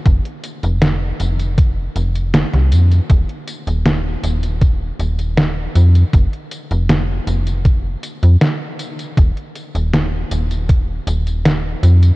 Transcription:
<<
  \new Staff \with { instrumentName = "FM bass" } { \clef bass \time 4/4 \key f \dorian \tempo 4 = 79 f,,16 r8 f,,8. f,,4 f,,8. c,16 f,16 r16 | ees,,16 r8 ees,,8. ees,,4 ees,,4 f,16 r16 | f,,16 r8 f,,8. f,,4 r16 f,16 r4 | ees,,16 r8 ees,,8. ees,,4 ees,,4 f,16 r16 | }
  \new DrumStaff \with { instrumentName = "Drums" } \drummode { \time 4/4 <hh bd tamb>16 hh16 <hh tamb>16 <hh tamb>16 <hh sn tamb>8 <hh tamb>16 <hh tamb>16 <hh bd tamb>8 <hh tamb>16 <hh tamb>16 <hh sn tamb>16 <hh sn>16 <hh tamb>16 <hh tamb>16 | <hh bd tamb>16 hh16 <hh tamb>16 <hh tamb>16 <hh sn tamb>8 <hh tamb>16 <hh tamb>16 <hh bd tamb>8 <hh tamb>16 <hh tamb>16 <hh sn tamb>8 <hh tamb>16 <hh tamb>16 | <hh bd tamb>16 hh16 <hh tamb>16 <hh tamb>16 <hh sn tamb>8 <hh tamb>16 <hh tamb>16 <hh bd tamb>8 <hh tamb>16 <hh tamb>16 <hh sn tamb>8 <hh tamb>16 <hh tamb>16 | <hh bd tamb>16 hh16 <hh tamb>16 <hh tamb>16 <hh sn tamb>8 <hh tamb>16 <hh tamb>16 <hh bd tamb>8 <hh tamb>16 <hh tamb>16 <hh sn tamb>8 <hh tamb>16 <hh tamb>16 | }
>>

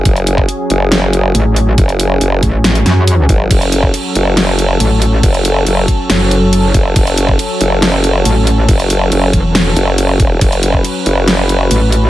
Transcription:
<<
  \new Staff \with { instrumentName = "Supersaw synth" } { \time 4/4 \key fis \minor \tempo 4 = 139 << { gis'1~ | gis'1 | a'1~ | a'1~ |
a'1~ | a'1 | b'1 | } \\ { <fis cis'>1~ | <fis cis'>1~ | <fis cis'>1~ | <fis cis'>1~ |
<fis cis'>1~ | <fis cis'>1~ | <fis cis'>1 | } >> }
  \new Staff \with { instrumentName = "Wobble bass" } { \clef bass \time 4/4 \key fis \minor r2. a,,4 | r4. a,,4 fis,4 r8 | r2. a,,4 | r2 fis,,4. r8 |
r2. a,,4 | r4. e,,4 r4. | r2. a,,4 | }
  \new Staff \with { instrumentName = "Wobble bass" } { \clef bass \time 4/4 \key fis \minor fis,,4 r8 fis,,4. r4 | fis,,4 fis,,8 r2 gis,,8 | fis,,4 r8 fis,,4. r4 | fis,,4 fis,,8 r2 fis,,8 |
fis,,4 r8 fis,,4. r4 | fis,,4 fis,,8 r4 fis,,4 e,,8 | fis,,4 r8 fis,,4. r4 | }
  \new DrumStaff \with { instrumentName = "Drums" } \drummode { \time 4/4 <hh bd>16 hh16 hh16 bd16 hh8 hh8 <hh sn>8 hh8 hh8 hh8 | <hh bd>16 hh16 hh8 hh8 <hh bd>8 <hh sn>16 hh16 <hh sn>8 hh8 <hh bd>8 | <cymc hh bd>16 hh16 hh16 bd16 <cymc hh>8 hh8 <cymc hh sn>8 hh8 <cymc hh>8 hh8 | <cymc hh bd>16 hh16 hh8 <cymc hh>8 <hh bd>8 <cymc hh sn>8 hh8 <cymc hh>8 <hh bd>8 |
<cymc hh bd>16 hh16 hh16 bd16 <cymc hh>8 hh8 <cymc hh sn>8 hh8 <cymc hh>8 hh8 | <cymc hh bd>16 hh16 hh8 <cymc hh>8 <hh bd>8 <cymc hh sn>8 hh8 <cymc hh>8 <hh bd>8 | <cymc hh bd>16 hh16 hh16 bd16 <cymc hh>8 hh8 <cymc hh sn>8 hh8 <cymc hh>8 hh8 | }
>>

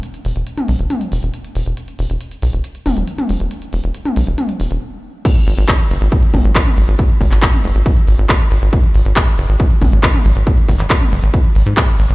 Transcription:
<<
  \new Staff \with { instrumentName = "Analog synth bass" } { \clef bass \time 4/4 \key e \lydian \tempo 4 = 138 r8 e,,16 e,,16 r8 b,,16 e,,16 r8 e,,16 e,,16 r8 e,,16 e,,16 | r8 e,,16 e,,16 r8 b,,16 e,,16 r8 e,,16 e,,16 r8 e,,16 e,,16 | r8 e,,16 e,,16 r8 b,,16 e,,16 r8 e,,16 e,,16 r4 | r8 gis,,16 gis,,16 r8 fis,,16 gis,,16 r8 gis,,16 gis,,16 r8 gis,,16 gis,,16 |
r8 gis,,16 gis,,16 r8 fis,,16 gis,,16 r8 gis,,16 gis,,16 r8 gis,,16 gis,,16 | r8 gis,,16 gis,,16 r8 fis,,16 gis,,16 r8 gis,,16 gis,,16 r8 gis,,16 gis,,16 | r8 gis,,16 gis,,16 r8 fis,,16 gis,,16 r8 gis,,16 gis,16 r8 gis,,16 gis,,16 | }
  \new DrumStaff \with { instrumentName = "Drums" } \drummode { \time 4/4 hh16 hh16 hho16 hh16 hh16 <hh toml>16 hho16 hh16 <hh toml>16 hh16 hho16 hh16 hh16 hh16 hho16 hh16 | hh16 hh16 hho16 hh16 hh16 hh16 hho16 hh16 hh16 hh16 <hho toml>16 hh16 hh16 <hh toml>16 hho16 hh16 | hh16 hh16 hho16 hh16 hh16 <hh toml>16 hho16 hh16 <hh toml>16 hh16 hho16 hh16 r4 | <cymc hh bd>16 hh16 hho16 hh16 <hc hh bd>16 hh16 hho16 hh16 <hh bd>16 hh16 <hho bd toml>16 hh16 <hc hh bd>16 <hh toml>16 hho16 hh16 |
<hh bd>16 hh16 <hho bd>16 <hc hh>16 <hc hh bd>16 <hh toml>16 hho16 hh16 <hh bd>16 hh16 hho16 hh16 <hc hh bd>16 hh16 hho16 hh16 | <hh bd>16 hh16 hho16 hh16 <hc hh bd>16 hh16 hho16 hh16 <hh bd>16 hh16 <hho bd toml>16 hh16 <hc hh bd>16 <hh toml>16 hho16 hh16 | <hh bd>16 hh16 <hho bd>16 <hc hh>16 <hc hh bd>16 <hh toml>16 hho16 hh16 <hh bd>16 hh16 hho16 hh16 <hc hh bd>16 hh16 hho16 hh16 | }
>>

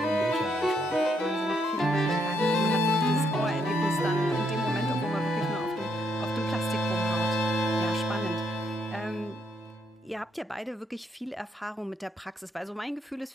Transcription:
<<
  \new Staff \with { instrumentName = "Violin" } { \time 3/4 \key a \minor \tempo 4 = 85 b''8 a''16 fis''4~ fis''16 g''16 a''16 b''16 c'''16 | a''2. | b''4 a''4 gis''4 | a''2.~ |
a''2. | }
  \new Staff \with { instrumentName = "Violin" } { \time 3/4 \key a \minor b'4 a'8 b'16 c''16 b'8 g'8 | f'16 g'16 a'8 b'16 c''16 b'16 a'16 gis'8 fis'8 | g'16 a'16 b'16 g'16 a'4 b'4 | c''2.~ |
c''2. | }
  \new Staff \with { instrumentName = "Viola" } { \time 3/4 \key a \minor dis'8 e'8 fis'8 dis'8 e'4 | d'4 a4 b16 cis'16 dis'16 e'16 | d'8 f'8 e'8 d'16 c'16 d'8 e'16 f'16 | e'2.~ |
e'2. | }
  \new Staff \with { instrumentName = "Cello" } { \clef bass \time 3/4 \key a \minor r2. | d8 f8 e4 dis8 cis8 | e8 d8 c8 b,8 e8 d8 | a,2.~ |
a,2. | }
>>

